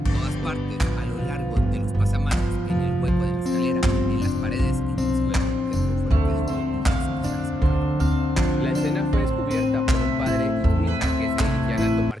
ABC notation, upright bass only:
X:1
M:4/4
L:1/8
Q:"Swing 16ths" 1/4=79
K:Gmix
V:1 name="Upright bass" clef=bass
G,,,2 A,,, B,,, G,,, G,,,2 F,,,- | F,,, z G,,, F,,, C,, B,,, A,,, F,,, | D,,2 E,, F,, D,, D,,2 z | A,,,2 B,,, A,,, E,, D,, C,, A,,, |]